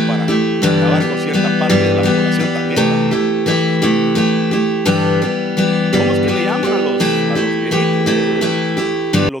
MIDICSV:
0, 0, Header, 1, 2, 480
1, 0, Start_track
1, 0, Tempo, 708383
1, 432, Time_signature, 6, 3, 24, 8
1, 6295, End_track
2, 0, Start_track
2, 0, Title_t, "Steel-string acoustic guitar"
2, 0, Program_c, 0, 25
2, 0, Note_on_c, 0, 52, 62
2, 0, Note_on_c, 0, 57, 57
2, 0, Note_on_c, 0, 64, 65
2, 0, Note_on_c, 0, 67, 73
2, 182, Note_off_c, 0, 67, 0
2, 188, Note_off_c, 0, 64, 0
2, 189, Note_off_c, 0, 52, 0
2, 190, Note_on_c, 0, 67, 52
2, 192, Note_off_c, 0, 57, 0
2, 197, Note_on_c, 0, 64, 50
2, 206, Note_on_c, 0, 57, 45
2, 418, Note_on_c, 0, 43, 69
2, 424, Note_off_c, 0, 67, 0
2, 425, Note_off_c, 0, 57, 0
2, 426, Note_on_c, 0, 50, 83
2, 427, Note_off_c, 0, 64, 0
2, 427, Note_on_c, 0, 55, 83
2, 430, Note_on_c, 0, 59, 81
2, 432, Note_on_c, 0, 52, 84
2, 432, Note_on_c, 0, 67, 78
2, 665, Note_off_c, 0, 43, 0
2, 669, Note_off_c, 0, 50, 0
2, 669, Note_off_c, 0, 55, 0
2, 671, Note_off_c, 0, 59, 0
2, 672, Note_off_c, 0, 52, 0
2, 672, Note_off_c, 0, 67, 0
2, 679, Note_on_c, 0, 67, 47
2, 683, Note_on_c, 0, 59, 47
2, 690, Note_on_c, 0, 52, 48
2, 691, Note_on_c, 0, 55, 49
2, 896, Note_off_c, 0, 52, 0
2, 901, Note_off_c, 0, 59, 0
2, 902, Note_off_c, 0, 55, 0
2, 904, Note_on_c, 0, 52, 57
2, 907, Note_off_c, 0, 67, 0
2, 909, Note_on_c, 0, 59, 64
2, 911, Note_on_c, 0, 55, 65
2, 915, Note_on_c, 0, 67, 69
2, 1140, Note_off_c, 0, 59, 0
2, 1140, Note_off_c, 0, 67, 0
2, 1142, Note_off_c, 0, 52, 0
2, 1143, Note_off_c, 0, 55, 0
2, 1148, Note_on_c, 0, 59, 70
2, 1149, Note_on_c, 0, 67, 73
2, 1150, Note_on_c, 0, 52, 66
2, 1151, Note_on_c, 0, 55, 66
2, 1155, Note_on_c, 0, 50, 65
2, 1159, Note_on_c, 0, 43, 58
2, 1369, Note_off_c, 0, 52, 0
2, 1374, Note_off_c, 0, 55, 0
2, 1377, Note_on_c, 0, 52, 61
2, 1382, Note_on_c, 0, 55, 54
2, 1383, Note_off_c, 0, 67, 0
2, 1384, Note_off_c, 0, 59, 0
2, 1391, Note_on_c, 0, 67, 69
2, 1392, Note_on_c, 0, 59, 70
2, 1393, Note_off_c, 0, 50, 0
2, 1395, Note_off_c, 0, 43, 0
2, 1615, Note_off_c, 0, 67, 0
2, 1618, Note_off_c, 0, 59, 0
2, 1623, Note_on_c, 0, 67, 52
2, 1624, Note_off_c, 0, 52, 0
2, 1624, Note_off_c, 0, 55, 0
2, 1626, Note_on_c, 0, 59, 52
2, 1632, Note_on_c, 0, 52, 43
2, 1632, Note_on_c, 0, 55, 46
2, 1865, Note_off_c, 0, 52, 0
2, 1867, Note_off_c, 0, 67, 0
2, 1868, Note_off_c, 0, 59, 0
2, 1871, Note_off_c, 0, 55, 0
2, 1872, Note_on_c, 0, 48, 75
2, 1873, Note_on_c, 0, 52, 76
2, 1877, Note_on_c, 0, 57, 82
2, 1879, Note_on_c, 0, 64, 83
2, 1881, Note_on_c, 0, 67, 85
2, 2101, Note_off_c, 0, 67, 0
2, 2109, Note_on_c, 0, 67, 50
2, 2110, Note_off_c, 0, 64, 0
2, 2111, Note_off_c, 0, 57, 0
2, 2112, Note_off_c, 0, 48, 0
2, 2112, Note_off_c, 0, 52, 0
2, 2118, Note_on_c, 0, 64, 53
2, 2119, Note_on_c, 0, 57, 42
2, 2342, Note_off_c, 0, 57, 0
2, 2344, Note_on_c, 0, 52, 59
2, 2347, Note_off_c, 0, 64, 0
2, 2350, Note_off_c, 0, 67, 0
2, 2350, Note_on_c, 0, 57, 65
2, 2355, Note_on_c, 0, 64, 72
2, 2358, Note_on_c, 0, 67, 72
2, 2579, Note_off_c, 0, 67, 0
2, 2583, Note_off_c, 0, 64, 0
2, 2587, Note_off_c, 0, 52, 0
2, 2587, Note_on_c, 0, 67, 70
2, 2589, Note_off_c, 0, 57, 0
2, 2591, Note_on_c, 0, 64, 69
2, 2597, Note_on_c, 0, 57, 61
2, 2598, Note_on_c, 0, 48, 61
2, 2602, Note_on_c, 0, 52, 65
2, 2805, Note_off_c, 0, 52, 0
2, 2810, Note_off_c, 0, 57, 0
2, 2813, Note_on_c, 0, 52, 63
2, 2817, Note_off_c, 0, 64, 0
2, 2818, Note_on_c, 0, 57, 65
2, 2824, Note_off_c, 0, 67, 0
2, 2826, Note_on_c, 0, 64, 55
2, 2832, Note_on_c, 0, 67, 67
2, 2834, Note_off_c, 0, 48, 0
2, 3049, Note_off_c, 0, 67, 0
2, 3057, Note_on_c, 0, 67, 49
2, 3061, Note_off_c, 0, 64, 0
2, 3062, Note_off_c, 0, 52, 0
2, 3064, Note_off_c, 0, 57, 0
2, 3069, Note_on_c, 0, 64, 50
2, 3072, Note_on_c, 0, 57, 41
2, 3289, Note_off_c, 0, 57, 0
2, 3289, Note_on_c, 0, 43, 74
2, 3290, Note_on_c, 0, 50, 72
2, 3291, Note_off_c, 0, 67, 0
2, 3291, Note_on_c, 0, 55, 83
2, 3293, Note_off_c, 0, 64, 0
2, 3293, Note_on_c, 0, 52, 75
2, 3295, Note_on_c, 0, 59, 82
2, 3299, Note_on_c, 0, 67, 84
2, 3527, Note_off_c, 0, 59, 0
2, 3527, Note_off_c, 0, 67, 0
2, 3530, Note_off_c, 0, 55, 0
2, 3535, Note_on_c, 0, 59, 52
2, 3535, Note_on_c, 0, 67, 49
2, 3537, Note_off_c, 0, 52, 0
2, 3538, Note_on_c, 0, 55, 48
2, 3540, Note_off_c, 0, 43, 0
2, 3540, Note_off_c, 0, 50, 0
2, 3545, Note_on_c, 0, 52, 42
2, 3765, Note_off_c, 0, 52, 0
2, 3770, Note_off_c, 0, 55, 0
2, 3773, Note_on_c, 0, 52, 64
2, 3774, Note_off_c, 0, 59, 0
2, 3776, Note_off_c, 0, 67, 0
2, 3778, Note_on_c, 0, 55, 61
2, 3782, Note_on_c, 0, 59, 64
2, 3784, Note_on_c, 0, 67, 71
2, 4008, Note_off_c, 0, 67, 0
2, 4010, Note_off_c, 0, 52, 0
2, 4011, Note_off_c, 0, 55, 0
2, 4015, Note_off_c, 0, 59, 0
2, 4016, Note_on_c, 0, 67, 64
2, 4018, Note_on_c, 0, 52, 61
2, 4020, Note_on_c, 0, 55, 67
2, 4023, Note_on_c, 0, 59, 78
2, 4025, Note_on_c, 0, 50, 62
2, 4026, Note_on_c, 0, 43, 58
2, 4246, Note_off_c, 0, 52, 0
2, 4250, Note_off_c, 0, 55, 0
2, 4254, Note_off_c, 0, 59, 0
2, 4254, Note_on_c, 0, 52, 56
2, 4256, Note_off_c, 0, 67, 0
2, 4258, Note_on_c, 0, 55, 61
2, 4262, Note_on_c, 0, 59, 65
2, 4264, Note_on_c, 0, 67, 61
2, 4268, Note_off_c, 0, 50, 0
2, 4269, Note_off_c, 0, 43, 0
2, 4483, Note_off_c, 0, 67, 0
2, 4491, Note_on_c, 0, 67, 54
2, 4494, Note_off_c, 0, 59, 0
2, 4495, Note_off_c, 0, 55, 0
2, 4499, Note_off_c, 0, 52, 0
2, 4502, Note_on_c, 0, 59, 52
2, 4504, Note_on_c, 0, 55, 46
2, 4507, Note_on_c, 0, 52, 41
2, 4738, Note_off_c, 0, 52, 0
2, 4741, Note_off_c, 0, 55, 0
2, 4742, Note_off_c, 0, 67, 0
2, 4742, Note_on_c, 0, 48, 73
2, 4744, Note_on_c, 0, 57, 73
2, 4746, Note_off_c, 0, 59, 0
2, 4747, Note_on_c, 0, 52, 73
2, 4748, Note_on_c, 0, 64, 84
2, 4752, Note_on_c, 0, 67, 81
2, 4974, Note_off_c, 0, 67, 0
2, 4981, Note_off_c, 0, 64, 0
2, 4982, Note_on_c, 0, 67, 56
2, 4987, Note_off_c, 0, 48, 0
2, 4988, Note_off_c, 0, 57, 0
2, 4989, Note_on_c, 0, 64, 50
2, 4990, Note_off_c, 0, 52, 0
2, 4997, Note_on_c, 0, 57, 41
2, 5221, Note_off_c, 0, 57, 0
2, 5224, Note_off_c, 0, 64, 0
2, 5225, Note_off_c, 0, 67, 0
2, 5225, Note_on_c, 0, 52, 66
2, 5229, Note_on_c, 0, 57, 68
2, 5232, Note_on_c, 0, 64, 62
2, 5233, Note_on_c, 0, 67, 70
2, 5454, Note_off_c, 0, 67, 0
2, 5460, Note_off_c, 0, 64, 0
2, 5461, Note_off_c, 0, 52, 0
2, 5461, Note_off_c, 0, 57, 0
2, 5463, Note_on_c, 0, 67, 72
2, 5468, Note_on_c, 0, 64, 71
2, 5469, Note_on_c, 0, 52, 64
2, 5469, Note_on_c, 0, 57, 68
2, 5474, Note_on_c, 0, 48, 57
2, 5692, Note_off_c, 0, 52, 0
2, 5694, Note_off_c, 0, 57, 0
2, 5699, Note_off_c, 0, 67, 0
2, 5700, Note_off_c, 0, 64, 0
2, 5700, Note_on_c, 0, 52, 62
2, 5702, Note_on_c, 0, 57, 62
2, 5707, Note_on_c, 0, 67, 69
2, 5709, Note_on_c, 0, 64, 71
2, 5714, Note_off_c, 0, 48, 0
2, 5933, Note_off_c, 0, 67, 0
2, 5940, Note_off_c, 0, 64, 0
2, 5941, Note_on_c, 0, 67, 54
2, 5947, Note_off_c, 0, 52, 0
2, 5948, Note_off_c, 0, 57, 0
2, 5948, Note_on_c, 0, 64, 53
2, 5958, Note_on_c, 0, 57, 46
2, 6188, Note_off_c, 0, 67, 0
2, 6188, Note_on_c, 0, 43, 77
2, 6190, Note_on_c, 0, 50, 81
2, 6191, Note_off_c, 0, 64, 0
2, 6192, Note_on_c, 0, 52, 71
2, 6193, Note_off_c, 0, 57, 0
2, 6195, Note_on_c, 0, 67, 83
2, 6196, Note_on_c, 0, 55, 83
2, 6196, Note_on_c, 0, 59, 90
2, 6295, Note_off_c, 0, 43, 0
2, 6295, Note_off_c, 0, 50, 0
2, 6295, Note_off_c, 0, 52, 0
2, 6295, Note_off_c, 0, 55, 0
2, 6295, Note_off_c, 0, 59, 0
2, 6295, Note_off_c, 0, 67, 0
2, 6295, End_track
0, 0, End_of_file